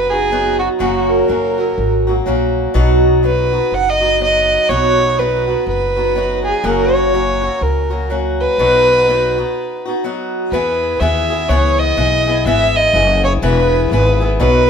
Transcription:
Already playing: F#1 B3 D#4 F#4 B4
0.10 D#4 F#4 G#4
0.14 B3
0.31 F#3 B3 D#4 F#4
0.59 F#4
0.79 F#1 F#2 C#3 F#3 A#3 C#4 F#4
1.09 A#4
1.28 F#1 F#3 A#3 C#4 F#4
1.58 F#3 A#3 C#4 F#4
1.78 G#1
2.07 F#3 A#3 C#4 F#4
2.26 A#1 F#3 A#3 C#4 F#4
2.74 B1 B2 F#3 B3 D#4 F#4
3.23 F#3 B3 D#4 F#4 B4
3.52 B3 D#4 F#4
3.72 F#1 F#5
3.89 D#5
4.01 B3 D#4 F#4
4.20 F#3 B3 D#4 F#4 D#5
4.69 B1 B2 F#3 B3 D#4 F#4 C#5
5.19 F#3 B3 D#4 F#4 B4
5.48 B3 D#4 F#4
5.67 F#1 B4
5.96 B3 D#4 F#4
6.15 F#3 B3 D#4 F#4
6.45 G#4
6.64 F#1 F#2 C#3 F#3 A#3 C#4 F#4 A#4
6.94 C#5
7.13 F#3 A#3 C#4 F#4
7.42 F#3 A#3 C#4 F#4
7.61 C#2 A#4
7.90 F#3 A#3 C#4 F#4
8.10 F#3 A#3 C#4 F#4
8.40 B4
8.58 B1 B2 F#3 B3 D#4 F#4
9.08 F#3 B3 D#4 F#4
9.38 B3 D#4 F#4
9.85 B3 D#4 F#4
10.04 F#3 B3 D#4 F#4
10.51 E2 E3 B3 E4 G#4 B4
11.00 D#2 E3 B3 E4 G#4 E5
11.30 B3 E4 G#4
11.49 C#2 E3 B3 E4 G#4 C#5
11.78 D#5
11.97 B1 E3 B3 E4 G#4
12.28 B3 E4 G#4
12.46 G#1 E3 B3 E4 G#4 E5
12.76 D#5
12.94 F#1 E3 B3 E4 G#4
13.24 B3 E4 G#4 C#5
13.42 E1 E3 B3 E4 G#4 B4
13.91 G#1 E3 B3 E4 G#4 B4
14.20 B3 E4 G#4
14.40 B1 B2 F#3 B3 D#4 F#4 B4

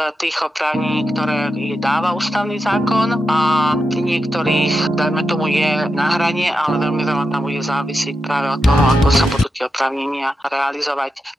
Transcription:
0.74 C#3 G#3 A#3 C4 D#4
2.72 C#3 G#3 A#3 C4 F4
3.72 C#3 G#3 A#3 C4 F4
4.45 D#3 F#3 G#3 C#4 F4
6.68 D#3 A3 C#4 F4
8.64 A#1 D#3 C4 C#4 G#4, kick, crash
8.78 ride, high conga
8.89 hi-hat pedal
9.02 kick, ride, low conga
9.14 G#1, snare, hi-hat pedal, ride
9.27 snare, ride
9.39 A#1, hi-hat pedal, low conga

